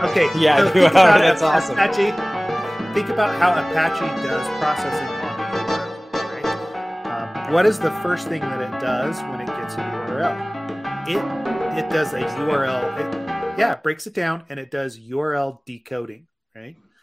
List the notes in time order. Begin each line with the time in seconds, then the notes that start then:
Already playing: A1 F#3 F#4 F#5
0.05 D5 D6, cowbell, high conga, low conga, low agogo
0.20 A3 A4 B4 D5 B5, high conga
0.35 A1, cowbell, high conga, low agogo
0.51 G3 G4 A4 G5 A5, cowbell
0.66 cowbell, high conga, low agogo
0.82 C#4 G4 C#5 E5 G5, high conga
0.97 G3 G4 A4 G5 A5, cowbell, high conga, low agogo
1.12 E2 C#4 C#5 E5, high conga, low agogo
1.27 cowbell, high conga
1.42 G3 G4 E5 G5 E6, high conga
1.57 D2 C#4 C#5 E5 C#6, cowbell, high conga, low agogo
1.73 C#5 C#6, cowbell
1.88 F#3 F#4 B4 F#5 B5, cowbell, high conga, low agogo
2.03 A4 A5, high conga, low agogo
2.18 A3 A4 D5, cowbell, high conga, low agogo
2.33 A1 F#3 F#4 C#5 F#5 C#6, high conga, low agogo
2.49 D5 D6, cowbell, high conga, low conga, low agogo
2.64 A3 A4 B4 D5 B5, high conga
2.79 A1, cowbell, high conga, low timbale, low agogo
2.94 G3 G4 G5, cowbell, high conga
3.09 cowbell, high conga, low agogo
3.25 C#4 G4 C#5 E5 G5, high conga
3.40 G3 G4 A4 G5 A5, cowbell, high conga, low agogo
3.55 E2 C#4 C#5 E5, high conga, low agogo
3.71 cowbell, high conga
3.86 G3 G4 E5 G5 E6, high conga
4.01 D2 C#4 C#5 E5 C#6, cowbell, high conga, low timbale, low agogo
4.16 C#5 C#6, cowbell, high conga
4.31 F#3 F#4 F#5, cowbell, high conga, low agogo
4.46 B4 B5, high conga, low agogo
4.62 A3 A4 D5, cowbell, high conga, low agogo
4.76 F#2 F#3 F#4 A4 F#5 A5, high conga, low agogo
4.92 cowbell, high conga, low conga, low agogo
5.08 A3 A4 D5, high conga
5.21 A1 C#5 C#6, cowbell, high conga, low agogo
5.37 G3 G4 C#5 G5 C#6, cowbell, high conga
5.53 A1 G4 A4 C#5 E5 G5 A5, cowbell, high conga, high timbale
5.68 A1 G4 A4 C#5 E5 G5 A5, cowbell, high conga, high timbale
6.13 A1 G4 A4 C#5 E5 G5 A5, cowbell, high conga, high timbale
6.44 A1 G4 A4 C#5 E5 G5 A5, cowbell, high conga, high timbale
6.74 F#3 F#4 F#5, high conga, low agogo
6.89 high conga, low agogo
7.04 A3 A4 D5, high conga, low agogo
7.19 A1, high conga, low agogo
7.35 F#3 F#4 F#5, high conga, low conga, low agogo
7.50 A3 A4 D5, high conga
7.65 A1, high conga, low agogo
7.81 G3 G4 G5
7.95 high conga, low agogo
8.11 C#4 C#5 E5, high conga
8.26 high conga, low agogo
8.41 A2 G3 G4 G5, high conga, low agogo
8.57 high conga
8.71 E2 C#4 C#5 E5, high conga
8.87 D2, high conga, low timbale, low agogo
9.02 F#3 F#4 F#5, high conga
9.17 F#3 F#4 F#5, high conga, low agogo
9.32 high conga, low agogo
9.47 A3 A4 D5, high conga, low agogo
9.63 A1, high conga, low agogo
9.78 F#3 F#4 F#5, high conga, low conga, low agogo
9.93 A3 A4 D5, high conga
10.07 A1, high conga, low timbale, low agogo
10.23 G3 G4 G5, high conga
10.38 high conga, low agogo
10.54 C#4 C#5 E5, high conga
10.69 high conga, low agogo
10.84 C#2 G3 G4 G5, high conga, low agogo
10.99 high conga
11.14 C#2 C#4 C#5 E5, high conga, high timbale
11.29 D2, high conga, low agogo
11.45 F#3 F#4 F#5, low timbale
11.60 F#3 F#4 F#5, cowbell, high conga, low agogo
11.76 high conga, low agogo
11.90 A3 A4 D5, cowbell, high conga, low agogo
12.06 A1, high conga, low agogo
12.21 F#3 F#4 F#5, cowbell, high conga, low conga, low agogo
12.36 A3 A4 D5, high conga
12.51 A1, cowbell, high conga, low agogo
12.67 G3 G4 G5, cowbell
12.82 cowbell, high conga, low agogo
12.97 C#4 C#5 E5, high conga
13.12 cowbell, high conga, low agogo
13.27 E2 G3 G4 G5, high conga, low agogo
13.43 cowbell, high conga
13.58 E2 C#4 C#5 E5, high conga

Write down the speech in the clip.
Okay. Yeah. So think about that's awesome. Apache. Think about how Apache does processing on the URL, right? Um, right? What is the first thing that it does when it gets a URL? It it does a URL. It, yeah, it breaks it down and it does URL decoding, right?